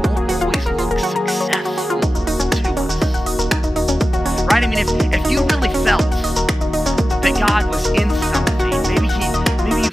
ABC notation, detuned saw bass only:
X:1
M:4/4
L:1/16
Q:1/4=121
K:Ebm
V:1 name="Detuned saw bass" clef=bass
z E,,, E,,, E,,, z E,,, E,,, E,,, z8 | z E,,, E,,, E,,, z E,,, E,,, E,,, z E,,, E,,, E,,, z E,,, E,,, E,,, | z E,,, E,,, E,,, z E,,, E,,, E,,, z E,,, E,,, E,,, z E,,, E,,, E,,, | z E,,, E,,, E,,, z E,,, E,,, E,,, z E,,, E,,, E,,, z E,,, E,,, E,,, |
z E,,, E,,, E,,, z E,,, E,,, E,,, z E,,, E,,, E,,, z E,,, E,,, E,, |]